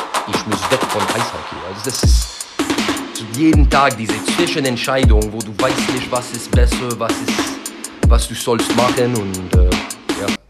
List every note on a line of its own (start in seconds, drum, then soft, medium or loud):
0.16 clap medium
0.16 closed hi-hat medium
0.34 kick loud
0.34 clap medium
0.34 closed hi-hat medium
0.53 kick loud
0.53 clap medium
0.53 closed hi-hat medium
0.63 clap medium
0.72 clap loud
0.72 closed hi-hat medium
0.82 kick loud
0.82 clap medium
0.90 clap loud
0.90 closed hi-hat medium
1.01 clap medium
1.09 kick medium
1.09 clap loud
1.09 open hi-hat medium
1.20 clap medium
1.84 closed hi-hat medium
1.89 closed hi-hat medium
1.95 closed hi-hat medium
1.99 closed hi-hat medium
2.03 kick loud
2.03 closed hi-hat medium
2.03 crash loud
2.22 closed hi-hat medium
2.41 closed hi-hat medium
2.59 snare medium
2.59 open hi-hat medium
2.70 snare medium
2.78 snare loud
2.78 closed hi-hat medium
2.88 snare medium
2.97 closed hi-hat medium
3.15 closed hi-hat medium
3.34 closed hi-hat medium
3.53 kick loud
3.53 closed hi-hat medium
3.72 snare medium
3.72 closed hi-hat medium
3.91 closed hi-hat medium
4.09 snare medium
4.09 open hi-hat medium
4.28 snare loud
4.28 closed hi-hat medium
4.38 snare medium
4.47 closed hi-hat medium
4.65 closed hi-hat medium
4.84 closed hi-hat medium
5.03 kick loud
5.03 closed hi-hat medium
5.22 closed hi-hat medium
5.41 closed hi-hat medium
5.59 snare medium
5.59 open hi-hat medium
5.70 snare medium
5.78 snare loud
5.78 closed hi-hat medium
5.88 snare medium
5.97 closed hi-hat medium
6.16 closed hi-hat medium
6.34 closed hi-hat medium
6.53 kick loud
6.53 closed hi-hat medium
6.72 snare medium
6.72 closed hi-hat medium
6.91 closed hi-hat medium
7.09 snare medium
7.09 open hi-hat medium
7.28 snare loud
7.28 closed hi-hat medium
7.39 snare medium
7.47 closed hi-hat medium
7.66 closed hi-hat medium
7.84 closed hi-hat medium
8.03 kick loud
8.03 closed hi-hat medium
8.22 closed hi-hat medium
8.41 closed hi-hat medium
8.59 snare medium
8.59 open hi-hat medium
8.70 snare medium
8.78 snare loud
8.78 closed hi-hat medium
8.88 snare medium
8.97 closed hi-hat medium
9.16 closed hi-hat medium
9.34 closed hi-hat medium
9.53 kick loud
9.53 closed hi-hat medium
9.72 snare medium
9.72 closed hi-hat medium
9.90 closed hi-hat medium
10.09 snare medium
10.09 open hi-hat medium
10.28 snare loud
10.28 closed hi-hat medium